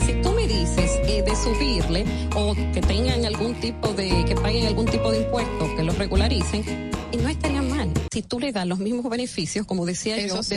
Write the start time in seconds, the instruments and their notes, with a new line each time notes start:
0.00 upright bass A#1, steel-string acoustic guitar A#3 D#4 F4 A#4, cuban tres A#4, high conga, low conga, short guiro, claves, maracas
0.26 muted steel-string acoustic guitar stroke, high bongo, high conga, long guiro, maracas
0.52 steel-string acoustic guitar A#3 D#4 F4 A#4, high conga
0.77 upright bass G#1, steel-string acoustic guitar A#3 D#4 F4 A#4, cuban tres C#5, high bongo, low bongo, high conga, short guiro, claves, maracas
1.03 high conga, short guiro, maracas
1.28 steel-string acoustic guitar D#3 G#3 B3 D#4 G#4, cuban tres B4, high bongo, high conga, long guiro, maracas
1.54 high bongo, high conga, claves, maracas
1.80 steel-string acoustic guitar G#3 B3 D#4 G#4, high bongo, high conga, short guiro, maracas
2.05 upright bass D#2, steel-string acoustic guitar G#3 B3 D#4 G#4, high bongo, high conga, short guiro, maracas
2.31 muted steel-string acoustic guitar stroke, high bongo, high conga, long guiro, claves, maracas
2.56 steel-string acoustic guitar G#3 B3 D#4 G#4, high bongo, high conga
2.82 upright bass D#2, steel-string acoustic guitar G#3 B3 D#4 G#4, high bongo, low bongo, high conga, short guiro, maracas
3.08 high conga, short guiro, maracas
3.33 steel-string acoustic guitar D#3 A#3 D#4 F4 A#4, high bongo, high conga, long guiro, claves, maracas
3.59 high conga
3.85 steel-string acoustic guitar A#3 D#4 F4 A#4, high bongo, high conga, short guiro, maracas
4.10 upright bass A#1, steel-string acoustic guitar A#3 D#4 F4 A#4, cuban tres A#4, high conga, low conga, short guiro, claves, maracas
4.36 muted steel-string acoustic guitar stroke, high bongo, high conga, long guiro, maracas
4.60 steel-string acoustic guitar A#3 D#4 F4 A#4, high conga, maracas
4.86 upright bass G#1, steel-string acoustic guitar A#3 D#4 F4 A#4, cuban tres C#5, high bongo, low bongo, high conga, short guiro, claves, maracas
5.13 short guiro, maracas
5.37 steel-string acoustic guitar D#3 G#3 B3 D#4 G#4, cuban tres B4, high bongo, high conga, long guiro, maracas
5.64 high bongo, high conga, claves, maracas
5.89 steel-string acoustic guitar G#3 B3 D#4 G#4, high bongo, high conga, short guiro, maracas
6.15 upright bass D#2, steel-string acoustic guitar G#3 B3 D#4 G#4, high bongo, high conga, short guiro, maracas
6.40 muted steel-string acoustic guitar stroke, high bongo, high conga, long guiro, claves, maracas
6.67 steel-string acoustic guitar G#3 B3 D#4 G#4, high bongo, high conga, maracas
6.92 upright bass D#2, steel-string acoustic guitar G#3 B3 D#4 G#4, high bongo, low bongo, high conga, short guiro, maracas
7.18 high conga, short guiro, maracas
7.44 steel-string acoustic guitar D#3 A#3 D#4 F4 A#4, high bongo, high conga, long guiro, claves, maracas
7.69 high conga, maracas
7.95 steel-string acoustic guitar A#3 D#4 F4 A#4, high bongo, high conga, short guiro, maracas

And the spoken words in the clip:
si tú me dices eh, de subirle o que tengan algún tipo de, que paguen algún tipo de impuestos, que los regularicen, y no estaría mal. Si tú le das los mismos beneficios, como decía Eso yo, sí.